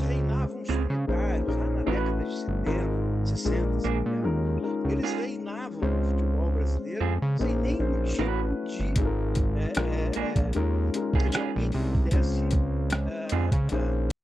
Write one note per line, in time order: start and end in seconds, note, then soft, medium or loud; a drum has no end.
0.00 0.46 C#2 loud
0.00 0.79 G#3 medium
0.00 0.79 C4 medium
0.00 0.79 C#4 medium
0.00 0.79 F4 medium
0.00 0.79 C5 medium
0.69 0.87 C#2 medium
0.69 0.81 C4 medium
0.69 0.82 F4 medium
0.69 0.82 G#4 medium
0.90 1.06 C#3 medium
1.07 1.43 A#1 loud
1.07 1.40 A#3 medium
1.07 1.40 C#4 medium
1.07 1.40 D#4 medium
1.07 1.40 G#4 medium
1.07 1.41 C5 medium
1.47 1.82 A#1 medium
1.47 1.86 A#3 medium
1.47 1.85 C#4 medium
1.47 1.86 D#4 medium
1.47 1.87 G#4 medium
1.47 1.87 A#4 medium
1.86 2.22 A1 medium
1.86 2.52 A3 medium
1.86 2.52 C#4 medium
1.86 2.08 C#4 medium
1.86 2.52 E4 medium
1.86 2.52 F#4 medium
1.86 2.08 F#4 medium
1.86 2.52 B4 medium
1.86 2.08 B4 medium
2.48 2.63 G1 medium
2.66 3.36 G#1 loud
2.66 3.43 G#3 medium
2.66 3.44 C4 medium
2.66 3.44 D#4 medium
2.66 3.44 F4 medium
2.66 3.45 A#4 medium
3.45 3.80 A#1 loud
3.45 4.10 G#3 medium
3.45 4.10 A#3 medium
3.45 4.10 D4 medium
3.45 4.10 F4 medium
3.45 3.52 G#4 medium
3.53 4.14 A#4 medium
3.84 4.03 A#1 medium
3.84 3.97 A#3 medium
3.84 3.97 D4 medium
3.84 3.98 G#4 medium
4.06 4.25 A#2 medium
4.23 4.58 D#2 loud
4.23 4.56 G#3 medium
4.23 4.56 C#4 medium
4.23 4.56 D#4 medium
4.23 4.56 F4 medium
4.23 4.56 A#4 medium
4.62 5.60 G#3 medium
4.62 5.60 C#4 medium
4.62 5.61 D#4 medium
4.62 5.61 F4 medium
4.62 5.61 A#4 medium
4.85 5.00 C#2 medium
5.03 5.19 C#4 medium
5.03 5.20 F4 medium
5.03 5.20 G#4 medium
5.82 6.78 C#2 loud
5.82 7.11 G#3 medium
5.82 7.11 C4 medium
5.82 7.11 C#4 medium
5.82 5.89 D#4 medium
5.82 7.12 C5 medium
5.89 7.14 F4 medium
7.00 7.19 F2 medium
7.00 7.13 C4 medium
7.00 7.13 F4 soft
7.00 7.14 G#4 medium
7.22 7.38 C#3 medium
7.39 7.74 A#1 medium
7.39 7.72 A#3 medium
7.39 7.72 C#4 medium
7.39 7.72 D#4 medium
7.39 7.72 G#4 medium
7.39 7.73 C5 medium
7.79 8.14 A#1 medium
7.79 8.18 A#3 medium
7.79 8.17 C#4 medium
7.79 8.18 D#4 medium
7.79 8.19 G#4 medium
7.79 8.19 C5 medium
8.18 8.53 A1 medium
8.18 8.83 A3 medium
8.18 8.39 C#4 medium
8.18 8.84 C#4 medium
8.18 8.84 E4 medium
8.18 8.40 F#4 medium
8.18 8.84 F#4 medium
8.18 8.84 B4 medium
8.18 8.40 B4 loud
8.80 8.95 G1 medium
8.96 9.67 G#1 loud
8.96 9.75 G#3 medium
8.96 9.76 C4 medium
8.96 9.76 D#4 medium
8.96 9.76 F4 medium
8.96 9.05 A4 medium
8.96 kick medium
8.96 closed hi-hat medium
9.06 9.76 A#4 medium
9.35 kick medium
9.35 closed hi-hat medium
9.75 10.11 A#1 loud
9.75 10.41 G#3 medium
9.75 10.42 A#3 medium
9.75 10.42 D4 medium
9.75 10.42 F4 medium
9.75 10.42 A#4 medium
9.75 cross-stick loud
9.75 closed hi-hat medium
10.13 10.24 A#1 soft
10.13 10.29 A#3 medium
10.13 10.29 D4 medium
10.13 10.29 G#4 medium
10.13 closed hi-hat medium
10.36 10.53 A#1 medium
10.36 kick medium
10.36 closed hi-hat soft
10.53 10.90 D#2 loud
10.53 10.87 G#3 medium
10.53 10.88 C#4 medium
10.53 10.88 D#4 medium
10.53 10.88 F4 medium
10.53 10.88 A#4 medium
10.53 closed hi-hat medium
10.94 11.92 G#3 medium
10.94 11.92 C#4 medium
10.94 11.93 D#4 medium
10.94 11.93 F4 medium
10.94 11.93 A#4 medium
10.94 closed hi-hat medium
11.13 11.31 C2 medium
11.13 11.27 C#4 soft
11.13 11.27 F4 medium
11.13 11.27 G#4 medium
11.13 kick medium
11.32 11.50 C#4 medium
11.32 11.51 F4 medium
11.32 11.51 G#4 medium
11.32 cross-stick loud
11.32 closed hi-hat medium
11.56 11.72 A#1 medium
11.72 12.09 C2 medium
11.72 open hi-hat soft
11.95 kick medium
12.11 13.09 C#2 medium
12.11 13.42 G#3 medium
12.11 13.43 C4 medium
12.11 13.43 C#4 medium
12.11 13.43 F4 medium
12.11 13.43 C5 medium
12.11 kick medium
12.11 closed hi-hat medium
12.51 kick medium
12.51 closed hi-hat medium
12.90 cross-stick loud
12.90 closed hi-hat medium
13.29 13.50 F2 medium
13.29 13.44 C4 medium
13.29 13.45 F4 medium
13.29 13.45 G#4 medium
13.29 closed hi-hat medium
13.52 13.68 C#3 medium
13.52 kick medium
13.52 closed hi-hat soft
13.69 14.11 A#1 loud
13.69 14.04 A#3 medium
13.69 14.04 C#4 medium
13.69 14.04 D#4 medium
13.69 14.04 G#4 medium
13.69 closed hi-hat medium
13.73 14.04 C5 medium